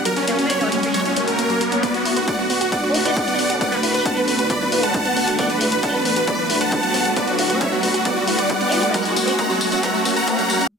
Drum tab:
HH |xxxxxxxxxxxxxxxx|xxoxx-oxx-oxxxox|xxoxx-oxx-oxxxox|xxoxx-oxx-oxxxox|
TB |----------------|----------------|----------------|----------------|
BD |----------------|o---o---o---o---|o---o---o---o---|o---o---o---o---|

HH |xxoxx-oxx-oxxxox|xxoxx-oxx-oxxxox|
TB |----------------|xxxxxxxxxxxxxxxx|
BD |o---o---o---o---|o---o---o---o---|